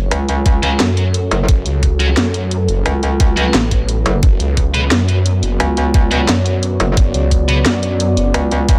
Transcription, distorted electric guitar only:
0.63 F#3 C#4 F#4
2.00 F#3 C#4 F#4
3.37 F#3 C#4 F#4
4.74 B3 F#4 B4
6.11 B3 F#4 B4
7.48 B3 F#4 B4

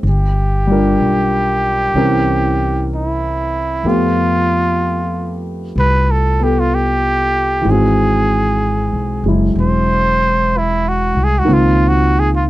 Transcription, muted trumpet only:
0.10 G4
2.95 E4
3.88 F4
5.79 B4
6.11 A4
6.44 G4
6.60 F4
6.74 G4
7.71 G#4
9.61 C5
10.58 E4
10.88 F#4
11.24 G#4
11.39 F#4
11.53 F4
11.88 F#4
12.19 G#4
12.36 F4

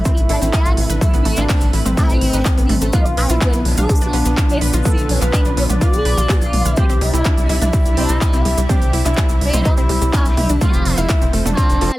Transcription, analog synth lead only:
Already playing: E4
1.01 E4
1.38 D4
1.86 C4
2.93 F4
3.30 E4
3.78 D4
4.85 A4
5.22 B4
5.70 D5
6.77 G4
7.14 E4
7.62 E4
8.69 G4
9.06 E4
9.54 E4
10.61 F4
10.98 E4
11.46 D4

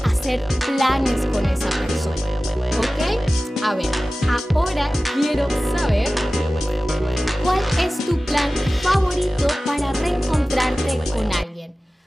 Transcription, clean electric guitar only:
0.49 B3 D#4 F#4 G#4
1.05 B3 D#4 F#4 G#4
1.61 B3 D#4 F#4 G#4
1.88 B3 D#4 F#4 G#4
2.71 B3 D#4 F#4 G#4
3.27 B3 D#4 F#4 B4
4.22 B3 D#4 F#4 G#4
4.94 B3 D#4 F#4 G#4
5.50 B3 D#4 F#4 G#4
6.05 B3 D#4 F#4 G#4
6.33 B3 D#4 F#4 G#4
7.16 B3 D#4 F#4 G#4
7.72 B3 D#4 F#4 B4
8.27 B3 D#4 F#4 G#4
8.55 B3 D#4 F#4 G#4
8.66 B3 D#4 F#4 G#4
9.38 B3 D#4 F#4 G#4
9.94 B3 D#4 F#4 G#4
10.50 B3 D#4 F#4 G#4
10.77 B3 D#4 F#4 G#4

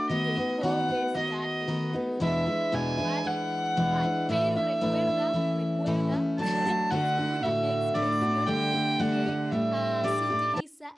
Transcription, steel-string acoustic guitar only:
Already playing: D4
0.09 D#3 B3 D#4 F#4
0.37 B3 D#4 F#4
0.63 D#3 B3 D#4 F#4
0.89 B3 D#4 F#4
1.15 D#3 B3 D#4 F#4
1.68 D#3 B3 D#4 F#4
1.93 B3 D#4 F#4
2.20 E2 B2 E3 G#3 D4 E4
2.46 E3 G#3 D4 E4
2.72 E2 B2 E3 G#3 D4 E4
2.97 E3 G#3 D4 E4
3.24 E3 G#3 D4 E4
3.76 E2 B2 E3 G#3 D4 E4
4.03 E3 G#3 D4 E4
4.29 A2 E3 A3 D4 E4
4.55 A3 D4 E4
4.81 A2 E3 A3 D4 E4
5.07 A3 D4 E4
5.34 E3 A3 C#4 E4
5.86 A2 E3 A3 C#4 E4
6.12 A3 C#4 E4
6.38 D3 A3 D4 F#4
6.65 A3 D4 F#4
6.91 D3 A3 D4 F#4
7.18 A3 D4 F#4
7.43 D3 A3 D4 F#4
7.95 D3 A3 D4 F#4
8.21 A3 D4 F#4
8.47 G3 A3 D4 G4
8.73 A3 D4 G4
8.99 G3 A3 D4 G4
9.26 A3 D4 G4
9.52 G3 A3 D4 G4
10.04 G3 A3 D4 G4
10.30 A3 D4 G4
10.56 A2 E3 B3 C#4 E4

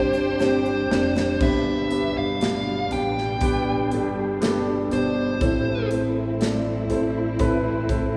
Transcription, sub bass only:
Already playing: G1
0.90 F1
1.41 G1
2.16 G1
2.91 A1
3.91 G1
4.91 G1
5.41 A1
6.90 A1
7.89 A1

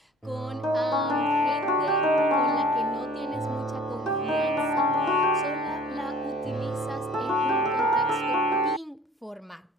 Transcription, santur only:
0.63 D#4
0.92 C#4
1.10 D4
1.48 D4
1.62 G4
1.68 F#4
1.87 G4
2.03 D#4
2.18 D4
2.31 C#4
2.48 D4
4.06 G4
4.28 D#4
4.57 D4
4.77 C#4
4.94 D4
5.07 F#4
5.23 G4
7.14 A4
7.29 F#4
7.49 G4
7.65 A4
7.79 A#4
7.93 A#4
8.09 A4
8.33 F#4
8.52 G4

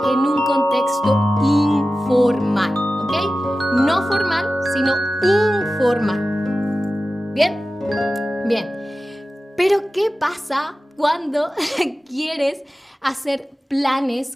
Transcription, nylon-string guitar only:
Already playing: F#3 C#4 A#4
0.03 C#5
0.36 C#4
1.03 G#2
1.36 D#3
1.71 G#3
2.06 C4
2.40 D#3
3.09 F#2
3.44 C#3
3.78 A#3
4.12 C#4
4.85 F#4
5.22 G#2
5.61 D#3
6.03 G#3
6.45 C4
7.39 D#4
7.81 C#3
7.85 G#3 G#4
7.93 C#5
7.97 C#5 F5

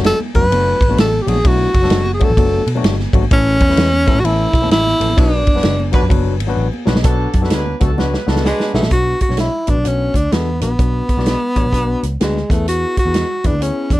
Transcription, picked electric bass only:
Already playing: F#1
0.35 F#1
0.43 F#2
0.51 F#1
0.81 G#1
0.97 A1
1.27 A#1
1.45 B1
1.74 F#1
1.91 F#1
2.30 A1
2.37 F#1
2.67 B2
2.84 G1
3.13 G#1
3.31 A1
3.61 E2
3.78 E2
4.14 A2
4.23 A1
4.53 B1
4.71 A1
5.00 A1
5.17 B1
5.47 F#1
5.64 F#1
6.03 F#2
6.10 F#1
6.41 G#1
6.57 A1
6.87 B1
6.96 B1
7.05 B1
7.34 F#2
7.52 D2
7.81 C#2
8.28 C#2
8.74 B1
8.83 A#1
8.91 B1
9.30 B1
9.68 A1
9.77 B1
9.86 B1
10.14 D2
10.32 E2
10.62 A#1
10.79 B1
11.17 B1
11.56 A1
11.65 B1
11.72 B1
12.03 C#2
12.21 D2
12.50 E2
13.06 E2
13.45 E2
13.53 D2
13.91 E2

